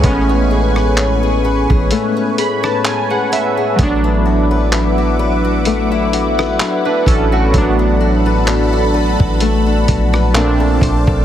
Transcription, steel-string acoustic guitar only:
X:1
M:4/4
L:1/16
Q:"Swing 16ths" 1/4=64
K:A
V:1 name="Steel-string acoustic guitar"
[A,CGB] C G B C G B G A, C G B C G B G | A, E F B E F B F A, E F B E F B F | A, D F B D F B F A, D F B _B, A =c A |]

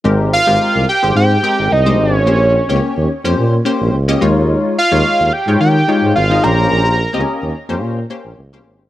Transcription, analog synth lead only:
X:1
M:4/4
L:1/8
Q:1/4=108
K:Bbdor
V:1 name="Analog synth lead"
z f2 g g2 e d- | d3 z4 z | z f2 g g2 f b- | b3 z4 z |]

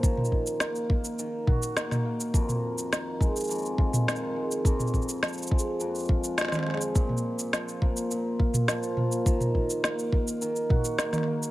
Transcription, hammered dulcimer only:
X:1
M:4/4
L:1/8
Q:1/4=104
K:Fphr
V:1 name="Hammered dulcimer" clef=bass
E,2 B, B, E, G B, B, | F,,2 E, A, F,, F E, A, | F,,2 F, A, F,, F F, A, | B,,2 F, B, B,, F F, B, |
E,2 B, B, E, G B, B, |]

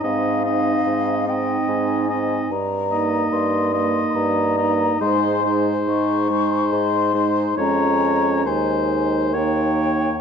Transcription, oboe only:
X:1
M:3/4
L:1/8
Q:1/4=71
K:Ab
V:1 name="Oboe"
e e2 e2 e | z e2 e2 e | c c2 c2 c | d2 c2 d2 |]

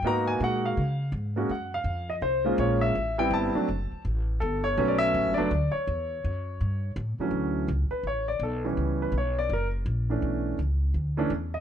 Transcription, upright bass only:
X:1
M:4/4
L:1/8
Q:"Swing" 1/4=165
K:D
V:1 name="Upright bass" clef=bass
^G,,2 ^A,,2 C,2 G,,2 | F,,2 ^E,,2 =C,,2 ^A,,,2 | A,,,2 G,,, z F,,, z A,,,2 | G,,,2 B,,,2 (3A,,, G,,, F,,, D,, z |
E,,2 F,,2 G,,2 A,, z | D,,2 C,, z A,,,2 B,,,2 | C,,2 B,,,2 F,,,2 ^A,,,2 | B,,,2 C,,2 D,,2 E,,2 |]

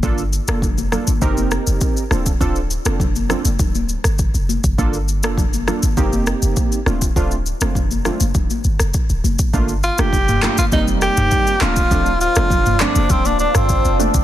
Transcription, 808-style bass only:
X:1
M:4/4
L:1/16
Q:1/4=101
K:Dphr
V:1 name="808-style bass" clef=bass
G,,,3 F,,,4 G,,, F,,,3 F,,, z2 D,,,2 | D,,,3 F,,,4 F,,, D,,,3 G,,,2 F,,,2 F,,, | G,,,3 F,,,4 G,,, F,,,3 F,,, z2 D,,,2 | D,,,3 F,,,4 F,,, D,,, z G,,, F,,, z D,,, F,,, z |
G,,,3 F,,,4 G,,, F,,,3 F,,, z2 D,,,2 | D,,,3 F,,,4 F,,, D,,,3 G,,,2 F,,,2 F,,, |]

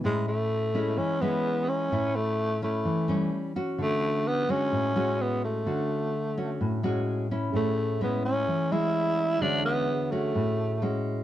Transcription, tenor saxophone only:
X:1
M:4/4
L:1/8
Q:1/4=128
K:A
V:1 name="Tenor saxophone"
G, A,3 C B,2 C- | C A,2 A,4 z | A,2 B, C3 B, A,- | A,6 z2 |
A,2 B, C2 E3 | D B,2 A,4 z |]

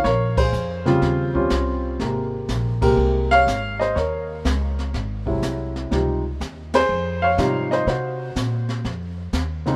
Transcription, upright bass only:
X:1
M:4/4
L:1/8
Q:"Swing" 1/4=123
K:Ab
V:1 name="Upright bass" clef=bass
B,,,2 F,,2 E,,2 C,,2 | A,,,2 B,,,2 C,,2 A,,,2 | E,,2 D,,2 A,,,2 C,,2 | D,,2 E,,2 F,,2 A,,2 |
C,2 B,,2 F,,2 E,,2 |]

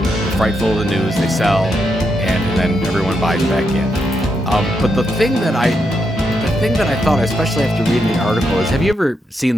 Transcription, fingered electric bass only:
X:1
M:4/4
L:1/8
Q:1/4=108
K:Aphr
V:1 name="Fingered electric bass" clef=bass
A,,, G,, A,,, A,, E,, A,,, A,,, A,,, | A,,, G,, A,,, =B,,, C,, C,, C,, C,, | A,,, G,, A,,, A,, E,, A,,, A,,, A,,, | A,,, G,, A,,, A,,, B,,, E,, ^D,, G,,, |]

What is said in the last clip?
they're frightful of the news. They sell and and then everyone buys back in. Um, but the thing that I, the thing that I thought, especially after reading the article, is: Have you ever seen